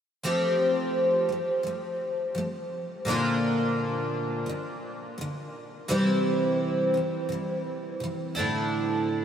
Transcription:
0.23 F3 A3 C4 G4
1.29 F3 A3
1.63 F3 A3
2.35 F3 A3
3.05 A#2 D3 A#3
3.09 D4 F4
4.46 A#2 D3
5.18 A#2 D3
5.88 C3 E3 G3 C4 E4
6.94 C3 E3
7.29 C3 E3
8.00 C3 E3
8.35 D3 A3 D4 E4
8.40 A2

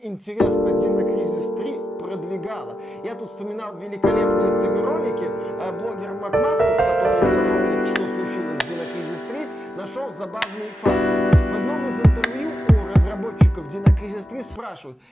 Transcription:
0.40 G3 A#3 D4 F4 A4
4.04 G3 A#3 D4 F4 A4
6.33 A4 D5
6.59 A#4 E5
6.78 C5 F5
7.05 A4 D5
7.22 G3 B3 D4 E4 F#4
7.96 finger snap
8.60 finger snap
10.42 finger snap
10.86 G3 B3 D4 E4 F#4
11.33 kick
12.05 kick
12.24 finger snap
12.69 kick
12.95 kick
13.41 kick
13.86 kick

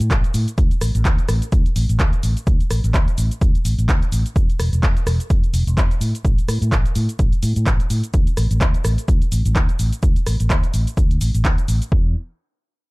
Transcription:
0.00 A2, closed hi-hat, shaker
0.11 A1, kick, clap, closed hi-hat, shaker
0.24 closed hi-hat, shaker
0.34 A2, open hi-hat, shaker
0.48 closed hi-hat, shaker
0.58 D2, kick, closed hi-hat, shaker
0.71 closed hi-hat, shaker
0.81 A1, cross-stick, open hi-hat, shaker
0.95 A1, closed hi-hat, shaker
1.05 D2, kick, clap, closed hi-hat, shaker
1.18 closed hi-hat, shaker
1.29 A1, cross-stick, open hi-hat, shaker
1.42 closed hi-hat, shaker
1.52 D2, kick, closed hi-hat, shaker
1.66 closed hi-hat, shaker
1.76 A1, open hi-hat, shaker
1.89 A1, closed hi-hat, shaker
2.00 D2, kick, clap, closed hi-hat, shaker
2.13 closed hi-hat, shaker
2.23 A1, open hi-hat, shaker
2.37 closed hi-hat, shaker
2.47 D2, kick, closed hi-hat, shaker
2.60 muted fingered electric bass stroke, closed hi-hat, shaker
2.71 A1, cross-stick, open hi-hat, shaker
2.84 A1, closed hi-hat, shaker
2.94 D2, kick, clap, closed hi-hat, shaker
3.08 closed hi-hat, shaker
3.18 A1, open hi-hat, shaker
3.31 closed hi-hat, shaker
3.41 D2, kick, closed hi-hat, shaker
3.55 muted fingered electric bass stroke, closed hi-hat, shaker
3.65 A1, open hi-hat, shaker
3.78 A1, closed hi-hat, shaker
3.89 D2, kick, clap, closed hi-hat, shaker
4.02 closed hi-hat, shaker
4.12 A1, open hi-hat, shaker
4.26 closed hi-hat, shaker
4.36 E2, kick, closed hi-hat, shaker
4.50 closed hi-hat, shaker
4.60 E1, cross-stick, open hi-hat, shaker
4.73 E1, closed hi-hat, shaker
4.83 E2, kick, clap, closed hi-hat, shaker
4.97 closed hi-hat, shaker
5.06 E1, cross-stick, open hi-hat, shaker
5.20 closed hi-hat, shaker
5.30 E2, kick, closed hi-hat, shaker
5.44 closed hi-hat, shaker
5.53 E1, open hi-hat, shaker
5.67 E1, closed hi-hat, shaker
5.77 E2, kick, clap, closed hi-hat, shaker
5.91 closed hi-hat, shaker
6.01 A2, open hi-hat, shaker
6.15 closed hi-hat, shaker
6.25 A1, kick, closed hi-hat, shaker
6.38 muted fingered electric bass stroke, closed hi-hat, shaker
6.48 A2, cross-stick, open hi-hat, shaker
6.62 A2, closed hi-hat, shaker
6.72 A1, kick, clap, closed hi-hat, shaker
6.86 closed hi-hat, shaker
6.95 A2, open hi-hat, shaker
7.09 closed hi-hat, shaker
7.19 A1, kick, closed hi-hat, shaker
7.32 muted fingered electric bass stroke, closed hi-hat, shaker
7.43 A2, open hi-hat, shaker
7.56 A2, closed hi-hat, shaker
7.66 A1, kick, clap, closed hi-hat, shaker
7.80 closed hi-hat, shaker
7.90 A2, open hi-hat, shaker
8.04 closed hi-hat, shaker
8.14 D2, kick, closed hi-hat, shaker
8.27 closed hi-hat, shaker
8.37 A1, cross-stick, open hi-hat, shaker
8.51 A1, closed hi-hat, shaker
8.61 D2, kick, clap, closed hi-hat, shaker
8.74 closed hi-hat, shaker
8.85 A1, cross-stick, open hi-hat, shaker
8.98 closed hi-hat, shaker
9.08 D2, kick, closed hi-hat, shaker
9.22 closed hi-hat, shaker
9.32 A1, open hi-hat, shaker
9.45 A1, closed hi-hat, shaker
9.55 D2, kick, clap, closed hi-hat, shaker
9.69 closed hi-hat, shaker
9.79 A1, open hi-hat, shaker
9.93 closed hi-hat, shaker
10.03 D2, kick, closed hi-hat, shaker
10.16 muted fingered electric bass stroke, closed hi-hat, shaker
10.27 A1, cross-stick, open hi-hat, shaker
10.40 A1, closed hi-hat, shaker
10.50 D2, kick, clap, closed hi-hat, shaker
10.63 closed hi-hat, shaker
10.74 A1, open hi-hat, shaker
10.87 closed hi-hat, shaker
10.97 D2, kick, closed hi-hat, shaker
11.11 closed hi-hat, shaker
11.21 A1, open hi-hat, shaker
11.34 A1, closed hi-hat, shaker
11.45 D2, kick, clap, closed hi-hat, shaker
11.58 closed hi-hat, shaker
11.68 A1, open hi-hat, shaker
11.82 closed hi-hat, shaker
11.92 E2, kick

